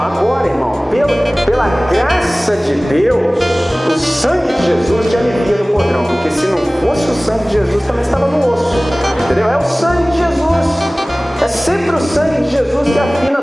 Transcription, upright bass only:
0, 0, Header, 1, 3, 480
1, 0, Start_track
1, 0, Tempo, 295421
1, 1695, Time_signature, 4, 2, 24, 8
1, 21582, End_track
2, 0, Start_track
2, 0, Title_t, "Upright bass"
2, 0, Program_c, 0, 32
2, 0, Note_on_c, 0, 41, 79
2, 677, Note_off_c, 0, 41, 0
2, 705, Note_on_c, 0, 36, 75
2, 1431, Note_off_c, 0, 36, 0
2, 1676, Note_on_c, 0, 34, 78
2, 2131, Note_off_c, 0, 34, 0
2, 2176, Note_on_c, 0, 28, 69
2, 2621, Note_off_c, 0, 28, 0
2, 2642, Note_on_c, 0, 36, 74
2, 3558, Note_off_c, 0, 36, 0
2, 3609, Note_on_c, 0, 41, 75
2, 4522, Note_off_c, 0, 41, 0
2, 4566, Note_on_c, 0, 36, 70
2, 5015, Note_off_c, 0, 36, 0
2, 5040, Note_on_c, 0, 42, 70
2, 5492, Note_off_c, 0, 42, 0
2, 5513, Note_on_c, 0, 41, 77
2, 5967, Note_off_c, 0, 41, 0
2, 6001, Note_on_c, 0, 48, 74
2, 6452, Note_off_c, 0, 48, 0
2, 6478, Note_on_c, 0, 36, 79
2, 7196, Note_off_c, 0, 36, 0
2, 7424, Note_on_c, 0, 41, 76
2, 7882, Note_off_c, 0, 41, 0
2, 7908, Note_on_c, 0, 40, 67
2, 8364, Note_off_c, 0, 40, 0
2, 8404, Note_on_c, 0, 36, 72
2, 8853, Note_off_c, 0, 36, 0
2, 8888, Note_on_c, 0, 48, 69
2, 9335, Note_off_c, 0, 48, 0
2, 9364, Note_on_c, 0, 41, 76
2, 10278, Note_off_c, 0, 41, 0
2, 10333, Note_on_c, 0, 36, 71
2, 11244, Note_off_c, 0, 36, 0
2, 11271, Note_on_c, 0, 34, 76
2, 12192, Note_off_c, 0, 34, 0
2, 12238, Note_on_c, 0, 36, 77
2, 13156, Note_off_c, 0, 36, 0
2, 13209, Note_on_c, 0, 41, 85
2, 14122, Note_off_c, 0, 41, 0
2, 14158, Note_on_c, 0, 36, 75
2, 14877, Note_off_c, 0, 36, 0
2, 14913, Note_on_c, 0, 42, 65
2, 15098, Note_off_c, 0, 42, 0
2, 15108, Note_on_c, 0, 41, 84
2, 15566, Note_off_c, 0, 41, 0
2, 15587, Note_on_c, 0, 48, 74
2, 16045, Note_off_c, 0, 48, 0
2, 16066, Note_on_c, 0, 36, 70
2, 16991, Note_off_c, 0, 36, 0
2, 17035, Note_on_c, 0, 41, 74
2, 17756, Note_off_c, 0, 41, 0
2, 18000, Note_on_c, 0, 36, 75
2, 18918, Note_off_c, 0, 36, 0
2, 18968, Note_on_c, 0, 41, 83
2, 19683, Note_off_c, 0, 41, 0
2, 19725, Note_on_c, 0, 42, 67
2, 19912, Note_off_c, 0, 42, 0
2, 19931, Note_on_c, 0, 36, 71
2, 20844, Note_off_c, 0, 36, 0
2, 20902, Note_on_c, 0, 41, 78
2, 21582, Note_off_c, 0, 41, 0
2, 21582, End_track
3, 0, Start_track
3, 0, Title_t, "Muted upright bass strokes"
3, 1491, Note_on_c, 9, 29, 37
3, 1653, Note_off_c, 9, 29, 0
3, 7240, Note_on_c, 9, 29, 36
3, 7403, Note_off_c, 9, 29, 0
3, 17810, Note_on_c, 9, 29, 35
3, 17973, Note_off_c, 9, 29, 0
3, 21582, End_track
0, 0, End_of_file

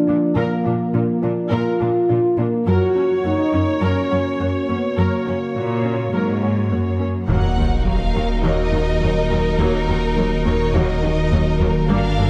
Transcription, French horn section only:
0, 0, Header, 1, 2, 480
1, 0, Start_track
1, 0, Key_signature, -6, "minor"
1, 0, Tempo, 576923
1, 300, Time_signature, 4, 2, 24, 8
1, 10232, End_track
2, 0, Start_track
2, 0, Title_t, "French horn section"
2, 0, Program_c, 0, 60
2, 0, Note_on_c, 0, 62, 78
2, 310, Note_off_c, 0, 62, 0
2, 321, Note_on_c, 0, 58, 74
2, 1016, Note_off_c, 0, 58, 0
2, 1023, Note_on_c, 0, 62, 69
2, 1261, Note_off_c, 0, 62, 0
2, 1268, Note_on_c, 0, 65, 86
2, 1984, Note_off_c, 0, 65, 0
2, 1984, Note_on_c, 0, 58, 66
2, 2222, Note_off_c, 0, 58, 0
2, 2228, Note_on_c, 0, 66, 91
2, 2694, Note_off_c, 0, 66, 0
2, 2710, Note_on_c, 0, 63, 94
2, 3175, Note_off_c, 0, 63, 0
2, 3186, Note_on_c, 0, 61, 72
2, 3903, Note_off_c, 0, 61, 0
2, 3907, Note_on_c, 0, 59, 57
2, 4143, Note_off_c, 0, 59, 0
2, 4144, Note_on_c, 0, 58, 65
2, 5553, Note_off_c, 0, 58, 0
2, 10232, End_track
0, 0, End_of_file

